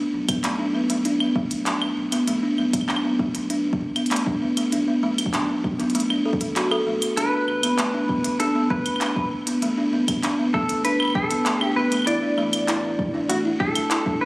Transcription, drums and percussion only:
0.29 kick, closed hi-hat, claves
0.44 clap, closed hi-hat
0.90 closed hi-hat
1.05 closed hi-hat
1.20 claves
1.36 kick
1.51 closed hi-hat
1.66 clap, closed hi-hat
1.82 claves
2.12 closed hi-hat, claves
2.28 closed hi-hat
2.58 claves
2.73 kick, closed hi-hat, claves
2.81 claves
2.89 clap, claves
2.96 claves
3.19 kick
3.35 closed hi-hat
3.50 closed hi-hat
3.73 kick
3.96 closed hi-hat, claves
4.06 closed hi-hat
4.11 clap, closed hi-hat
4.16 closed hi-hat
4.26 kick
4.57 closed hi-hat, claves
4.72 closed hi-hat
5.18 closed hi-hat, claves
5.26 kick
5.34 clap, closed hi-hat
5.64 kick
5.80 closed hi-hat
5.90 closed hi-hat
5.95 closed hi-hat
6.00 closed hi-hat
6.10 claves
6.33 kick
6.41 closed hi-hat
6.56 clap, closed hi-hat
6.71 claves
7.02 closed hi-hat, claves
7.17 closed hi-hat
7.48 claves
7.63 closed hi-hat, claves
7.79 clap, closed hi-hat
8.09 kick
8.24 closed hi-hat
8.40 closed hi-hat
8.70 kick
8.86 closed hi-hat, claves
8.96 claves
9.01 clap, closed hi-hat
9.06 claves
9.16 kick
9.47 closed hi-hat
9.62 closed hi-hat
10.08 kick, closed hi-hat, claves
10.23 clap, closed hi-hat
10.54 kick
10.69 closed hi-hat
10.85 closed hi-hat
11.00 claves
11.03 claves
11.05 claves
11.08 claves
11.10 claves
11.13 kick, claves
11.31 closed hi-hat
11.46 clap, closed hi-hat
11.61 claves
11.92 closed hi-hat, claves
11.94 claves
11.97 claves
11.99 claves
12.02 claves
12.05 closed hi-hat, claves
12.38 claves
12.53 closed hi-hat, claves
12.68 clap, closed hi-hat
12.99 kick
13.30 closed hi-hat
13.60 kick
13.75 closed hi-hat, claves
13.91 clap, closed hi-hat
14.06 kick

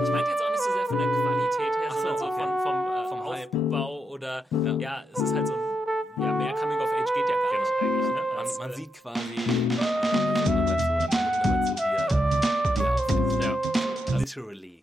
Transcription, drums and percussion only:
9.15 snare
9.37 snare
9.49 snare
9.70 snare
9.81 snare
10.03 snare
10.14 snare
10.35 snare
10.45 kick, closed hi-hat, maracas
10.67 closed hi-hat, maracas
10.78 closed hi-hat, low conga, maracas
11.00 closed hi-hat, high conga, maracas
11.11 snare, closed hi-hat, maracas
11.33 closed hi-hat, maracas
11.44 kick, closed hi-hat, low conga, maracas
11.66 closed hi-hat, maracas
11.77 closed hi-hat, maracas
11.98 closed hi-hat, high conga, maracas
12.10 kick, closed hi-hat, maracas
12.31 closed hi-hat, high conga, maracas
12.42 snare, closed hi-hat, maracas
12.65 kick, maracas
12.76 closed hi-hat, low conga, maracas
12.97 closed hi-hat, maracas
13.09 kick, closed hi-hat, maracas
13.30 closed hi-hat, maracas
13.42 closed hi-hat, low conga, maracas
13.63 closed hi-hat, high conga, maracas
13.74 snare, closed hi-hat, maracas
13.96 closed hi-hat, maracas
14.07 closed hi-hat, low conga, maracas

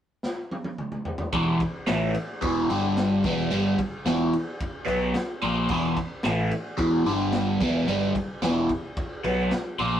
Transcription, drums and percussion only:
0.23 snare
0.51 high tom
0.64 high tom
0.78 mid tom
0.92 mid tom
1.05 floor tom
1.18 floor tom
1.32 kick, ride
1.60 kick, ride
1.87 snare, ride
2.14 ride
2.42 kick, ride
2.70 ride
2.97 snare, ride
3.24 kick, ride
3.51 ride
3.78 kick, ride
4.06 snare, ride
4.33 ride
4.60 kick, ride
4.88 ride
5.14 snare, ride
5.42 ride
5.69 kick, crash
5.97 kick, ride
6.23 snare, ride
6.51 ride
6.79 kick, ride
7.06 ride
7.32 snare, ride
7.61 kick, ride
7.88 ride
8.15 kick, ride
8.42 snare, ride
8.69 kick, ride
8.97 kick, ride
9.24 ride
9.51 snare, ride
9.79 ride

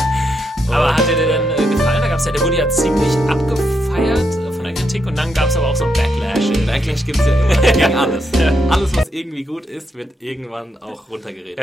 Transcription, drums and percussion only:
0.38 open hi-hat
0.58 open hi-hat
0.98 snare, ride
1.57 open hi-hat
1.77 open hi-hat
2.37 cross-stick, closed hi-hat
2.78 open hi-hat
2.97 open hi-hat
3.56 closed hi-hat
4.16 open hi-hat
4.76 cross-stick, closed hi-hat
5.16 open hi-hat
5.35 ride
5.95 hi-hat pedal, ride
6.35 ride
6.54 ride
7.14 hi-hat pedal, ride
7.54 ride
7.74 ride
8.34 snare, hi-hat pedal, ride
8.74 kick, ride
8.94 ride

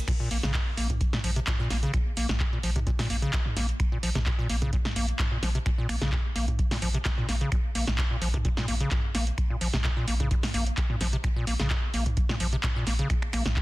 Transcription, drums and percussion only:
0.08 finger snap, kick, closed hi-hat, crash
0.31 open hi-hat
0.43 snare, closed hi-hat, mid tom
0.54 kick, clap
0.77 open hi-hat
0.90 kick, closed hi-hat, mid tom
1.01 kick, closed hi-hat
1.13 snare, mid tom
1.24 open hi-hat
1.36 closed hi-hat
1.47 kick, clap, closed hi-hat, mid tom
1.70 snare, open hi-hat
1.83 closed hi-hat
1.94 finger snap, kick, closed hi-hat
2.17 open hi-hat
2.29 snare, closed hi-hat, mid tom
2.40 kick, clap
2.63 open hi-hat
2.76 kick, closed hi-hat, mid tom
2.87 kick, closed hi-hat
2.99 snare, mid tom, open hi-hat
3.10 open hi-hat
3.22 closed hi-hat
3.33 kick, clap, closed hi-hat
3.46 mid tom
3.57 snare, open hi-hat
3.69 closed hi-hat
3.80 finger snap, kick, closed hi-hat
4.03 open hi-hat
4.15 snare, closed hi-hat, mid tom
4.26 kick, clap
4.49 open hi-hat
4.62 kick, closed hi-hat, mid tom
4.73 kick, closed hi-hat
4.85 snare, mid tom
4.96 open hi-hat
5.08 closed hi-hat
5.19 kick, clap, closed hi-hat, mid tom
5.43 snare, open hi-hat
5.55 closed hi-hat
5.66 finger snap, kick, closed hi-hat
5.89 finger snap, open hi-hat
6.02 snare, closed hi-hat, mid tom
6.12 kick, clap
6.36 open hi-hat
6.48 kick, closed hi-hat, mid tom
6.59 kick, closed hi-hat
6.71 snare, mid tom, open hi-hat
6.82 open hi-hat
6.94 closed hi-hat
7.05 kick, snare, clap, closed hi-hat
7.18 mid tom
7.29 snare, open hi-hat
7.41 closed hi-hat
7.52 finger snap, kick, closed hi-hat
7.75 open hi-hat
7.87 snare, closed hi-hat, mid tom
7.98 kick, clap
8.22 open hi-hat
8.34 kick, closed hi-hat, mid tom
8.45 kick, closed hi-hat
8.57 snare, mid tom
8.68 open hi-hat
8.80 closed hi-hat
8.91 kick, clap, closed hi-hat, mid tom
9.15 snare, open hi-hat
9.27 closed hi-hat
9.38 finger snap, kick, closed hi-hat
9.61 open hi-hat
9.74 snare, closed hi-hat, mid tom
9.84 kick, clap
10.08 open hi-hat
10.20 kick, closed hi-hat, mid tom
10.31 kick, closed hi-hat
10.43 snare, mid tom, open hi-hat
10.54 open hi-hat
10.67 closed hi-hat
10.77 kick, clap, closed hi-hat
10.90 mid tom
11.01 snare, open hi-hat
11.13 closed hi-hat
11.24 finger snap, kick, closed hi-hat
11.47 open hi-hat
11.60 snare, closed hi-hat, mid tom
11.70 kick, clap
11.94 open hi-hat
12.06 kick, closed hi-hat, mid tom
12.17 kick, closed hi-hat
12.29 snare, mid tom
12.40 open hi-hat
12.53 closed hi-hat
12.63 kick, clap, closed hi-hat, mid tom
12.87 snare, open hi-hat
12.99 closed hi-hat
13.10 finger snap, kick, closed hi-hat
13.22 finger snap
13.33 finger snap, open hi-hat
13.46 snare, closed hi-hat, mid tom
13.56 kick, clap

